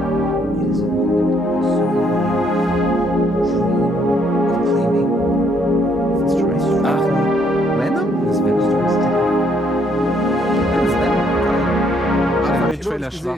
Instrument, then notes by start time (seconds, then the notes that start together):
analog synth pad
Already playing: D#3 G3 A#3 C#4 G4
0.32 F3 G#3 C4 D#4 G#4
2.21 A#3 C#4
5.99 D#3 G3 G4
7.88 F3 G#3 C4 D#4 G#4
9.77 F3 G#3 A#3 C#4 G#4
11.66 A#4